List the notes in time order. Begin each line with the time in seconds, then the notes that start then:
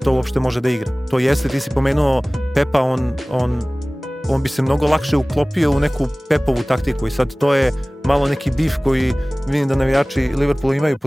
Already playing: F#3 B3 D#4 B4
0.02 B1, kick, closed hi-hat
0.13 A4
0.23 G#4, closed hi-hat
0.44 closed hi-hat
0.65 B4, closed hi-hat
0.86 B1 A4, closed hi-hat
1.08 closed hi-hat
1.28 B1 B4, kick, closed hi-hat
1.40 snare
1.49 C#5, snare, closed hi-hat
1.61 cross-stick
1.71 B1, kick, closed hi-hat
1.92 B1 D#5, kick, closed hi-hat
2.13 closed hi-hat
2.24 F#2, kick, closed hi-hat
2.34 C#2 E3 C#4 D#4 B4, kick, closed hi-hat
2.55 A4, closed hi-hat
2.76 closed hi-hat
2.97 C#2 C#5, kick, closed hi-hat
3.19 snare, closed hi-hat
3.30 B4
3.39 C#2, kick, closed hi-hat
3.51 A4
3.61 G#4, closed hi-hat
3.82 closed hi-hat
4.03 B4, closed hi-hat
4.24 C#2 A4, open hi-hat
4.45 closed hi-hat
4.52 closed hi-hat
4.59 closed hi-hat
4.66 C#2 B4, kick, closed hi-hat
4.78 closed hi-hat
4.87 C#5, snare, closed hi-hat
4.99 C#3, cross-stick
5.08 C#2, kick, closed hi-hat
5.30 G#2 D#5, kick, closed hi-hat
5.51 closed hi-hat
5.62 C#2, kick, closed hi-hat
5.72 F#1 F#3 E4 A4 B4, kick, closed hi-hat, crash
5.93 A4, closed hi-hat
5.99 closed hi-hat
6.04 closed hi-hat
6.09 closed hi-hat
6.14 closed hi-hat
6.20 closed hi-hat
6.25 closed hi-hat
6.30 closed hi-hat
6.35 F#1 C#5, kick, closed hi-hat
6.57 snare, closed hi-hat
6.68 B4
6.77 F#1, kick, closed hi-hat
6.89 A4
6.99 G#4, closed hi-hat
7.20 closed hi-hat
7.31 closed hi-hat
7.41 B4, closed hi-hat
7.62 F#1 A4, closed hi-hat, open hi-hat
7.73 closed hi-hat
7.83 closed hi-hat
8.04 F#1 B4, kick, closed hi-hat
8.16 snare
8.25 C#5, snare, closed hi-hat
8.37 cross-stick
8.47 F#1, kick, closed hi-hat
8.52 closed hi-hat
8.58 closed hi-hat
8.63 closed hi-hat
8.68 F#1 D#5, kick, closed hi-hat
8.89 closed hi-hat
9.00 C#2, kick, closed hi-hat
9.10 F#1 B4, kick, closed hi-hat
9.31 A4, closed hi-hat
9.37 closed hi-hat
9.42 closed hi-hat
9.47 closed hi-hat
9.52 closed hi-hat
9.58 closed hi-hat
9.64 closed hi-hat
9.69 closed hi-hat
9.73 F#1 C#5, kick, closed hi-hat
9.95 snare, closed hi-hat
10.06 B4
10.16 F#1, kick, closed hi-hat
10.27 A4
10.37 G#4, closed hi-hat
10.58 closed hi-hat
10.69 closed hi-hat
10.79 B4, closed hi-hat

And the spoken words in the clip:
to uopšte može da igra. To jeste, ti si pomenuo Pepa, on, on, on bi se mnogo lakše uklopio u neku Pepovu taktiku i sad to je malo neki bif koji vidim da navijači Liverpoola imaju po